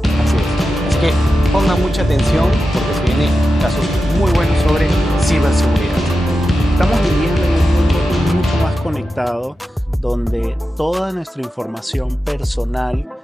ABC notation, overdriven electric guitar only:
X:1
M:4/4
L:1/8
Q:"Swing" 1/4=112
K:Dm
V:1 name="Overdriven electric guitar" clef=bass
[D,,A,,D,] [G,,D,G,]2 [D,,A,,D,]2 [G,,D,G,] z [D,,A,,] | [D,,A,,D,] [G,,D,G,]2 [D,,A,,D,]2 [G,,D,G,] z [D,,A,,] | [D,,A,,D,] [G,,D,G,]2 [D,,A,,D,]2 [G,,D,G,] [F,,C,F,]2 | [D,,A,,D,] [G,,D,G,]2 [D,,A,,D,]2 [G,,D,G,] [F,,C,F,] [D,,A,,D,A,F] |
z8 |]